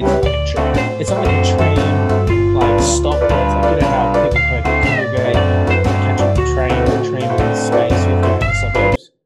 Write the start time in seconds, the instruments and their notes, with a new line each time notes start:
Already playing: fingered electric bass C#2, clean electric guitar A2 G3 C#4 E4, upright piano G4
0.04 upright piano G4 B4 C#5 E5, snare
0.23 fingered electric bass D2, electric slide guitar D5, kick, snare, ride
0.56 fingered electric bass D2, clean electric guitar D3 A3 C4 F#4, upright piano F#4 A4 C5 E5, snare, ride
0.74 fingered electric bass A2, electric slide guitar C5, kick, snare, ride
1.07 fingered electric bass A2, upright piano C5 D5, snare, ride
1.16 upright piano F#4 A4 C5 E5
1.25 fingered electric bass F#2, clean electric guitar D3 A3 C4 F#4, kick, snare, ride
1.29 electric slide guitar C5
1.58 fingered electric bass F#2, upright piano F#4 A4 C5 E5, electric slide guitar A4, snare, ride
1.76 fingered electric bass G2, clean electric guitar D3 A3 C4 F#4, kick, snare, ride
2.09 fingered electric bass G2, upright piano F#4 A4 C5 E5, snare, ride
2.27 fingered electric bass G1, electric slide guitar F4, kick, snare, ride
2.61 fingered electric bass G1, clean electric guitar G3 D4 F4 B4, upright piano F4 A4 B4 D5, snare, ride
2.78 fingered electric bass D2, kick, snare, ride
3.11 upright piano B4 D5, snare, ride
3.21 upright piano F4 A4 B4 D5
3.29 fingered electric bass D2, clean electric guitar G3 D4 F4 B4, kick, snare, ride
3.62 upright piano F4 A4 B4 D5, snare, ride
3.80 fingered electric bass B1, clean electric guitar G3 D4 F4 B4, kick, snare, ride
4.13 upright piano F4 A4 B4 D5, snare, ride
4.31 fingered electric bass D2, kick, snare, ride
4.36 electric slide guitar F5
4.64 fingered electric bass D2, clean electric guitar D3 A3 C4 F#4, upright piano E4 F#4 A4 C5, snare, ride
4.83 fingered electric bass A2, electric slide guitar D5, kick, snare, ride
5.15 fingered electric bass A2, upright piano A4 C5, snare, ride
5.24 upright piano E4 F#4 A4 D5
5.34 fingered electric bass F#2, clean electric guitar D3 A3 C4 F#4, electric slide guitar D5, kick, ride
5.66 fingered electric bass F#2, upright piano E4 F#4 A4 B4, snare, ride
5.71 electric slide guitar C5
5.84 fingered electric bass G2, clean electric guitar D3 A3 C4 F#4, kick, snare, ride
6.18 fingered electric bass G2, upright piano E4 F#4 A4 D5, snare, ride
6.35 fingered electric bass D2, electric slide guitar F#4, kick, ride
6.69 fingered electric bass D2, clean electric guitar D3 A3 C4 F#4, upright piano E4 F#4 A4 B4, snare, ride
6.86 fingered electric bass A2, kick, snare, ride
7.20 upright piano A4 C5 F5, snare, ride
7.29 upright piano E4 F#4 A4 C5
7.38 fingered electric bass A2, clean electric guitar D3 A3 C4 F#4, upright piano D5, kick, snare, ride
7.69 upright piano E4 F#4 A4 B4 D5, snare, ride
7.74 upright piano C5
7.90 fingered electric bass F#2, clean electric guitar D3 A3 C4 F#4, upright piano D5, kick, snare, ride
8.22 upright piano E4 F#4 A4 C5, snare, ride
8.41 fingered electric bass G1, electric slide guitar F5, kick, snare, ride
8.74 fingered electric bass G1, clean electric guitar G3 D4 F4 B4, upright piano D4 F4 A4 B4, snare, ride
8.92 fingered electric bass D2, kick, ride